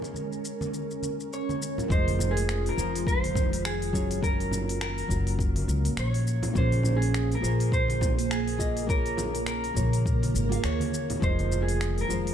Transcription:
Already playing: G#3 A#3 C#4 F4 G#4 A#4 C#5
0.02 muted conga, shaker
0.14 high conga, shaker
0.32 shaker
0.45 shaker
0.61 high conga, shaker
0.74 shaker
0.91 shaker
1.03 high conga, shaker
1.20 shaker
1.33 C#5, shaker
1.49 high conga, shaker
1.62 shaker
1.78 low conga, shaker
1.88 F1 D#3 F3 G#3 F4 G#4 C5 D#5, kick, shaker
2.08 open hi-hat, high conga, shaker
2.19 low conga, shaker
2.31 G#4
2.37 open hi-hat, shaker
2.49 finger snap, shaker
2.66 A#4, open hi-hat, shaker
2.76 F1 F3 F4 G#4 C5, shaker
2.96 open hi-hat, shaker
3.07 C5, kick, shaker
3.24 open hi-hat, high conga, shaker
3.35 kick, low conga, shaker
3.53 open hi-hat, shaker
3.65 G#4, finger snap, shaker
3.82 open hi-hat, shaker
3.93 F#1 F#3 A#3 C#4 F4 C#5, kick, shaker
4.11 open hi-hat, shaker
4.21 F#3 C#4 F4 A#4, kick, shaker
4.40 open hi-hat, shaker
4.51 low conga, shaker
4.69 open hi-hat, shaker
4.81 A#4, finger snap, shaker
4.98 open hi-hat, shaker
5.07 F#1 F#3 C#4 F4 A#4, kick, shaker
5.27 open hi-hat, shaker
5.39 kick, shaker
5.56 open hi-hat, high conga, shaker
5.68 C#2, shaker
5.85 open hi-hat, shaker
5.97 A#1 C#5, finger snap, shaker
6.14 open hi-hat, shaker
6.27 shaker
6.43 open hi-hat, low conga, shaker
6.53 A#1 A#3 C#4 F4 G#4, kick, shaker
6.57 C#3 G#4 C5
6.71 open hi-hat, high conga, shaker
6.83 low conga, shaker
6.96 G#4
7.02 open hi-hat, shaker
7.14 finger snap, shaker
7.32 A#4, open hi-hat, shaker
7.40 A#1 A#3 F4 G#4 C5
7.44 shaker
7.60 open hi-hat, shaker
7.72 C5, kick, shaker
7.88 open hi-hat, high conga, shaker
8.01 kick, low conga, shaker
8.19 open hi-hat, shaker
8.31 G#4, finger snap, shaker
8.48 open hi-hat, shaker
8.58 A#3 F4 G#4 D#5, kick, shaker
8.77 open hi-hat, shaker
8.86 A#3 F4 G#4 A#4 C#5, kick, shaker
9.06 open hi-hat, shaker
9.17 muted conga, low conga, shaker
9.35 open hi-hat, shaker
9.46 A#4, finger snap, shaker
9.64 open hi-hat, shaker
9.74 A#1 A#3 F4 G#4 C#5, kick, high conga, shaker
9.93 open hi-hat, shaker
10.06 kick, shaker
10.23 open hi-hat, high conga, shaker
10.35 G#1, shaker
10.49 A#3 F4 G#4 F5, open hi-hat
10.53 shaker
10.64 D#2 C#5, finger snap, shaker
10.80 open hi-hat, high conga, shaker
10.94 shaker
11.10 open hi-hat, low conga, shaker
11.20 F1 D#3 F3 G#3 F4 G#4 C5 D#5, kick, shaker
11.39 open hi-hat, high conga, shaker
11.52 low conga, shaker
11.62 G#4
11.68 open hi-hat, shaker
11.81 finger snap, shaker
11.98 A#4, open hi-hat, shaker
12.07 F1 F3 F4 G#4 C5, shaker
12.27 open hi-hat, shaker

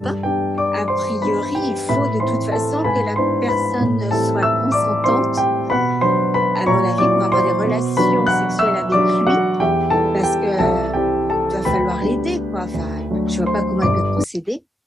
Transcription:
Already playing: G2 A4 A5
0.23 B3 D4 G4 G5
0.58 D5 D6
0.88 C5 C6
1.22 B3 D4 B4 B5
1.55 G4 G5
1.89 A2 B4 E5 B5
2.20 A3 C4 E4 C5 C6
2.52 A4 A5
2.84 G#2 B4 G#5 B5
3.16 B3 D4 E4 C5 C6
3.49 B4 B5
3.80 A2
4.11 G3 C4 E4 A4 A5
4.43 E5 E6
4.72 D5 D6
5.04 G3 C4 E4 C5 C6
5.37 G4 G5
5.70 B2 B4 F#5 B5
6.01 F#3 B3 D4 C5 C6
6.34 B4 B5
6.66 A#2 C#5 A#5 C#6
6.98 F#3 E4 F#4 D5 D6
7.32 C5 C6
7.65 B2
7.97 F#3 D4 F#4 B4 B5
8.27 F#5 F#6
8.59 E5 E6
8.92 F#3 D4 F#4 D5 D6
9.27 F#4 F#5
9.60 E2 G4 E5 G5
9.90 G3 B3 E4 A4 A5
10.23 G4 G5
10.59 C2 A4 E5 A5
10.93 G3 C4 E4 G4 G5
11.30 A4 A5
11.65 D2 B4 G5 B5
12.01 G3 B3 D4
12.74 D2
13.10 F#3 A3 D4
13.46 C5 C6
13.82 G1 G2 D5 D6
14.17 G3 B3 D4

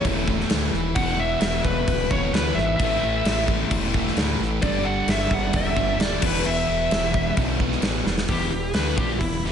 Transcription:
Already playing: A2 E3 A3 E4 B4
0.04 E1 A2 E3 A3, kick, crash
0.27 A2 E3 A3, kick
0.40 snare
0.50 D2, snare, crash
0.73 D#1, snare
0.95 E1 E2 B2 E3 B3 F#4 F#5, kick, crash
0.99 E3
1.20 E5
1.41 E1 E5, snare, crash
1.64 E1 B4, kick
1.87 D1, kick, crash
2.11 E1 E2 B2 E3 C#5, kick
2.33 D2 E2 B2 B4, snare, crash
2.37 E3
2.54 G#1 E5, snare
2.76 A1 A2 E3 A3 E4 B4 E5, kick, crash
2.82 A3
3.02 A1
3.24 A1, snare, crash
3.48 kick
3.71 E1, kick, crash
3.94 A2 E3 A3, kick
4.07 snare
4.16 D2 A2 E3, snare, crash
4.20 A3
4.40 A1, snare
4.61 G1 G2 D3 G3 D4 A4 D5, kick, crash
4.66 G3
4.85 F#5
5.07 G1 E5, snare, crash
5.31 G1 F#5, kick
5.53 E1 E5, kick, crash
5.76 G1 G2 D3 G3, kick
5.98 D#1 G2 D3 G3 D5, snare, crash
6.21 E1 E2 B2 E3 B3 F#4, kick, snare, crash
6.26 B4
6.44 E1 E5, crash
6.68 E1
6.91 E1, snare, crash
7.14 kick
7.36 B1 E2 B2 E3, kick, crash
7.60 E2 B2 E3, kick
7.72 snare
7.82 A1, snare, crash
8.06 E1, snare
8.18 snare
8.28 E1 E2 B2 E3 B3 E4 G4, kick, open hi-hat
8.51 E1 E2 B2
8.73 D2 D3 A3 D4 B4, snare, open hi-hat
8.96 A#1 A#2 F3 A#3 G4, kick
9.19 E1 E2 B2 E4, kick, open hi-hat
9.43 E1 E2 B2 E3, snare

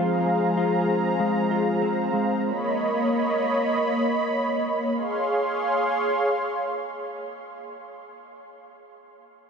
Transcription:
Already playing: F3 G#3 C4 F4 G#4 C5 F5 A#5
0.26 G#3
0.57 F4
0.89 C4
1.20 G#3
1.51 F4
1.82 C4
2.13 G#3
2.44 A#3 C#5 D#5 B5
4.94 G#4 C#5 F5 C6

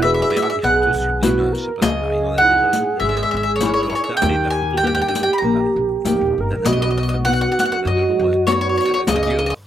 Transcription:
Already playing: E1
0.02 E4 F#4 G#4 B4 E5
0.14 E5
0.22 E5
0.30 E5
0.36 E5, riq
0.42 E5
0.50 E5
0.63 B1 B2 F#5
0.94 B1
1.22 B3 E4 F#4, riq
1.52 A#4, riq
1.82 C#2 C#3 G#4 D#5, riq
2.38 C#4 D#4 F#5
2.42 E4
2.73 riq
3.00 G#1 G#3 E5
3.09 E5
3.17 E5
3.23 E5
3.31 G#1 E5
3.37 E5
3.43 E5
3.56 C#5
3.61 C#4 D#4 E4, riq
3.66 C#5
3.74 C#5
3.83 C#5
3.90 C#5
3.95 C#5, riq
4.04 C#5
4.17 G5
4.21 D#2 D#3 G4, riq
4.50 G#5
4.77 G5
4.83 A#3 D#4 G4
4.87 G5
4.95 G5
5.02 G5
5.08 G5
5.15 G5, riq
5.23 G5
5.33 B5
5.38 A#5
5.42 A#1 A#3
5.76 A#1
6.05 C#1 A#3 D#4 G4, riq
6.21 D#1
6.38 G1 A#4
6.51 A#1
6.65 B1 B2 F#4 D#5, riq
6.73 D#5
6.82 D#5
6.91 D#5
6.98 D#5
7.03 D#5
7.09 D#5
7.25 B3 D#4 F#4 F#5
7.33 F#5
7.41 F#5
7.52 F#5
7.59 F#5, riq
7.65 F#5
7.72 F#5
7.85 F#2 F#3 D#5
8.19 F#2
8.47 B3 D#4 F#4 C#5, riq
8.52 C#5
8.61 C#5
8.69 C#5
8.78 C#5
8.82 C#5, riq
8.94 C#5
9.07 C#2 C#3 G#4 D#5, riq
9.16 D#5
9.23 D#5
9.30 D#5
9.39 D#5
9.46 D#5

